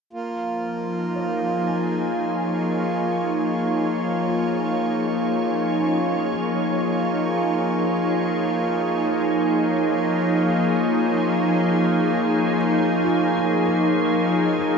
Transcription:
0.11 14.77 F3 medium
0.11 14.77 A#3 medium
0.11 14.77 F4 medium
0.41 14.77 A#3 medium
0.66 14.77 D#4 medium
1.16 3.25 C#5 medium
1.20 14.77 G#4 medium
1.46 3.54 F5 soft
1.67 3.77 G#4 medium
2.00 14.77 C#5 medium
4.26 6.30 F4 soft
5.80 7.90 C#4 medium
6.31 8.42 F4 soft
10.46 12.56 G#4 soft
13.04 14.77 F4 soft
13.35 14.77 G#4 soft
13.66 14.77 A#4 soft
14.59 14.77 D#4 soft

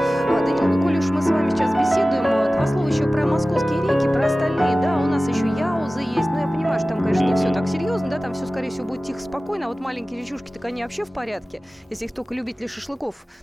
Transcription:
0.00 0.57 C#2 medium
0.00 0.63 F3 soft
0.00 0.63 B3 soft
0.00 0.29 C#4 soft
0.00 0.63 F4 medium
0.00 0.63 G#4 medium
0.00 0.63 A#4 medium
0.00 0.28 B4 medium
0.00 0.63 C#5 medium
0.27 2.22 C#4 soft
0.27 1.25 E4 soft
0.27 2.21 A4 medium
0.61 2.55 F#2 medium
1.25 1.90 F#3 soft
1.25 1.91 A3 soft
1.25 1.91 E4 soft
1.59 1.75 A5 medium
1.75 1.91 F#5 medium
1.91 2.23 E5 medium
2.24 2.55 C#5 medium
2.57 4.54 C#2 soft
2.90 4.19 G#2 soft
3.23 4.54 F3 soft
3.56 3.87 B4 medium
3.89 4.56 C#3 soft
3.89 4.24 C#5 medium
4.22 4.59 D#5 medium
4.58 6.97 F#2 soft
4.58 6.60 A4 soft
4.58 6.59 F#5 medium
4.95 6.60 C#3 soft
5.33 7.10 A3 soft
6.17 7.11 E3 soft
6.17 6.61 A5 soft
6.64 7.11 E5 soft
6.98 10.37 F#2 soft
7.04 10.44 C#3 soft
7.11 10.51 F#3 soft
7.11 10.53 F#5 soft
7.18 10.58 C#4 soft
7.25 10.64 A4 soft
7.32 10.71 E5 soft

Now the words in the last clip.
А, Данил, ну, коли уж мы с вами сейчас беседуем, а, два слова еще про московские реки, про остальные. Да, у нас еще Яуза есть, но я понимаю, что там, конечно, не все так серьезно, да, там все, скорее всего, будет тихо, спокойно, а вот маленькие речушки, так они вообще в порядке, если их только любители шашлыков